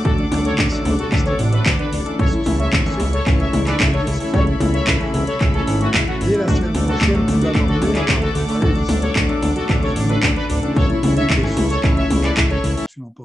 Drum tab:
HH |xxoxxxoxxxoxxxox|xxoxxxoxxxoxxxoo|xxoxxxoxxxoxoxox|xxoxxxoxxxoxxxoo|
CP |----x---x---x---|----x---x--xx---|----x---x---x---|----x---x--xx---|
T1 |--o---o---------|o-o---o---o-----|o-o---o---------|o-o---o---o-----|
BD |o---o---o---o---|o---o---o---o---|o---o---o---o---|o---o---o---o---|

HH |xxoxxxoxxxoxxxox|xxoxxxoxxxoxxxoo|
CP |----x---x---x---|----x---x--xx---|
T1 |--o---o---------|o-o---o---o-----|
BD |o---o---o---o---|o---o---o---o---|